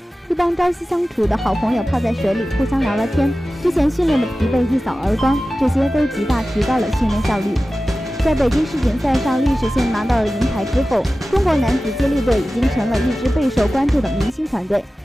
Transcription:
1.23 A1 A2
1.39 F#5
1.53 E3 G3 C#4 E4 A5
1.70 C#4 E4 E5, muted upright bass stroke
1.86 E2 C#5
2.02 B4
2.18 E3 G3 C#4 E4 C#5
2.34 A4, muted upright bass stroke
2.50 A1 A2 A4
2.81 E3 G3 C#4 E4 C5 E5
2.97 C#4 E4 A4 C#5, muted upright bass stroke
3.12 E2 G4 B4
3.29 A4
3.45 E3 G3 C#4 E4
3.61 C#4 E4, muted upright bass stroke
3.76 A1 A2
4.07 E3 G3 C#4 E4 C5 E5
4.23 C#4 E4 A4 C#5, muted upright bass stroke
4.40 E2 G4 B4
4.56 A4
4.71 E3 G3 C#4 E4
4.87 C#4 E4, muted upright bass stroke
5.03 A1 A2
5.19 C6
5.34 E3 G3 C#4 E4
5.50 C#4 E4 A5, muted upright bass stroke
5.67 E2 G5
5.82 E5
5.98 E3 G3 C#4 E4 C5
6.14 C#4 E4 A4, muted upright bass stroke
6.30 A1 A2, kick, snare, crash
6.46 snare
6.61 E3 G3 C#4 E4 E5, kick, snare, hi-hat pedal
6.77 C#4 E4, muted upright bass stroke, snare
6.85 snare
6.93 E1 E2 A5, kick, snare
7.09 C6, snare
7.23 E3 G3 C#4 E4 G5, kick, snare, hi-hat pedal
7.40 C#4 E4, muted upright bass stroke, snare
7.56 A1 A2, kick, snare
7.72 E5, snare
7.87 E3 G3 C#4 E4 E5, kick, snare, hi-hat pedal
8.03 C#4 E4, muted upright bass stroke, snare
8.12 snare
8.19 E1 E2 E5, kick, snare
8.36 snare
8.51 E3 G3 C#4 E4, kick, snare, hi-hat pedal
8.68 muted upright bass stroke, snare
8.76 snare
8.83 A1 A2, kick, snare
8.99 snare
9.14 E3 G3 C#4 E4 E5, kick, snare, hi-hat pedal
9.30 C#4 E4, muted upright bass stroke, snare
9.46 E1 E2 A5, kick, snare
9.62 C6, snare
9.77 E3 G3 C#4 E4 G5, kick, snare, hi-hat pedal
9.93 C#4 E4, muted upright bass stroke, snare
10.10 A1 A2, kick, snare
10.25 E5, muted upright bass stroke, snare
10.41 A1 E3 G3 C#4 E4 E5, kick, snare, hi-hat pedal
10.57 C#4 E4, muted upright bass stroke, snare
10.65 snare
10.73 B1 B2 E5, kick, snare
10.89 muted upright bass stroke, snare
11.05 C#2 C#3, kick, snare, hi-hat pedal
11.21 muted upright bass stroke, snare
11.36 D2 D3, kick, snare
11.52 D5, snare
11.67 D3 A3 C4 F#4 A4, kick, snare, hi-hat pedal
11.83 C4 F#4 D5, muted upright bass stroke, snare
12.00 A1 A2 A4, kick, snare
12.15 A4, snare
12.31 D3 A3 C4 F#4, kick, snare, hi-hat pedal
12.47 C4 F#4, muted upright bass stroke, snare
12.62 D2 D3 D5 F#5, kick, snare
12.78 C5 E5, muted upright bass stroke, snare
12.94 D2 D3 A3 C4 F#4 A4 D5, kick, snare, hi-hat pedal
13.10 C4 F#4 A4, snare
13.25 C2 A2, kick, snare
13.41 muted upright bass stroke, snare
13.56 B1 D3 A3 C4 F#4, kick, snare, hi-hat pedal
13.73 C4 F#4, snare
13.88 A1 A2, kick, snare
14.05 E5, snare
14.20 E3 G3 C#4 E4 F#5, kick, snare, hi-hat pedal

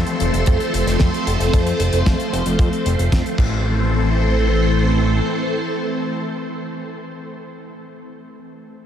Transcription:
Already playing: F3 A3 C4 A4 C5
0.06 closed hi-hat
0.20 F1, closed hi-hat
0.34 F1, closed hi-hat
0.46 F2, kick, closed hi-hat
0.60 closed hi-hat
0.74 F1, closed hi-hat
0.87 F1, snare, closed hi-hat
0.99 F2, kick, snare, closed hi-hat
1.14 closed hi-hat
1.27 F1, closed hi-hat
1.40 F1, closed hi-hat
1.53 F2, kick, closed hi-hat
1.67 closed hi-hat
1.80 F1, closed hi-hat
1.93 F1, closed hi-hat
2.06 F2, kick, snare, closed hi-hat
2.20 closed hi-hat
2.33 F1, closed hi-hat
2.46 F1, closed hi-hat
2.59 F2, kick, closed hi-hat
2.73 closed hi-hat
2.86 F1, closed hi-hat
2.99 F1, closed hi-hat
3.12 F2, kick, snare, closed hi-hat
3.26 closed hi-hat
3.38 A1 E3 A3 C4 A4 C5, kick, crash

